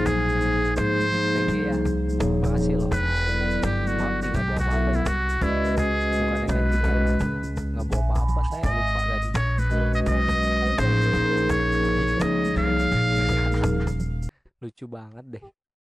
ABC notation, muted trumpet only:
X:1
M:4/4
L:1/16
Q:"Swing 16ths" 1/4=84
K:A#phr
V:1 name="Muted trumpet"
G4 ^B6 z6 | B4 =G F2 F G F2 =E F2 E2 | G4 B6 z6 | d4 c B2 d d4 ^B4 |
c4 d2 e8 z2 |]